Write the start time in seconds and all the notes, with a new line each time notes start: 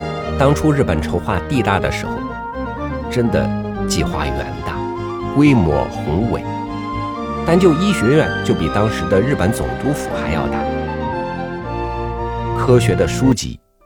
Already playing: D#2 G3 A#3 G4 G#4 A#4 D#5 F5
0.11 D#4 A#4
0.25 D#2 A#3 G4 A4 D#5
0.30 G4
0.38 D#4 A#4
0.51 A#3 G4
0.64 D#4 A#4
0.77 D#2 A#3 G4
0.90 D#4 A#4
1.03 A#3 G4
1.16 D#4 A#4
1.29 D#2 D#3 D#4 D#5
1.54 G1 G2 G3 G4 G5
1.67 G#1 G#2 G#3 G#4 G#5 A#5
2.04 A#1 A#2 A#3 A#4 A#5
2.16 C3 C4 C5 C6
2.27 A#1 A#2 A#3 A#4 A#5 C6
2.31 A#4 A#5
2.52 C2 C3 C4 C5 C6
2.65 A#2 A#3 A#4 A#5
2.77 D2 D3 D4 D5 D6
2.89 C3 C4 C5 C6
3.01 A#1 A#2 A#3 A#4 A#5
3.25 G#1 G#2 G#3 G#4 G#5
3.63 G#2 G#3 G#4 G#5
3.75 G1 G2 G3 G4 G5
4.00 F1 F2 F3 F4 F5
4.12 D#2 D#3 D#4 D#5
4.24 G#1 G#2 G#3 C4 F4 G#4 C5 F5 G#5
4.48 G#1 G#2 C4 F4 G#4 F5
4.60 C6
4.72 G#1 G#2 C4 F4 G#4 F5 A#5
4.96 G#1 G#2 C4 F4 G#4 F5 C6
5.08 D6
5.20 G#1 G#2 C4 F4 G#4 F5 C6
5.44 G#1 G#2 C4 F4 G#4 F5 A#5 C6
5.50 A#5
5.69 G#1 G#2 A#3 D4 F4 G#4 D5 F5 G#5
5.93 G#1 G#2 A#3 D4 G#4 F5 G5
6.17 G#1 G#2 A#3 D4 G#4 F5 G5
6.22 F5
6.42 G#1 G#2 A#3 D4 G#4 F5 A#5
6.67 G#1 G#2 A#3 D4 G#4 F5 C6
6.92 G#1 G#2 A#3 D4 G#4 F5
7.16 D2 A#3 D4 F4 A#4 D5 F5 D6
7.53 D#6
7.90 F6
8.14 G1 G2 A#3 D4 G4 G5 G6
8.63 C2 G3 C4 D#4 G4 C5 G5 D#6
9.11 C4 D#4 G4 G5 C6
10.11 D2 F3 A#3 D4 F4 A#4 D5
10.37 F5
10.49 G5
10.61 D#2 G3 C4 D#4 G4 C5
10.87 A5
11.00 A#5
11.11 F1 F2 F3 C4 F4 C5 A5
11.38 G5
11.51 A5
11.64 A#1 A#2 F3 A#3 D4 F4 D5 A5
11.73 A#2
11.81 A#2
11.88 A#2
11.97 A#2
12.04 A#2
12.18 A#2 A#3 F4 D5 A#5
12.28 A#2
12.36 A#2
12.43 A#2
12.51 A#2
12.60 A#2
12.68 A#2 F3 F4 F5
12.75 A#2
12.83 A#2
12.91 A#2
12.99 A#2
13.07 A#2
13.15 A#2
13.22 A#1 A#2 F3 A#3 D4 F4 A#4 A#5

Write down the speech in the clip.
当初日本筹划地大的时候，真的计划远大。规模宏伟，单就医学院就比当时的日本总督府还要大。科学的书籍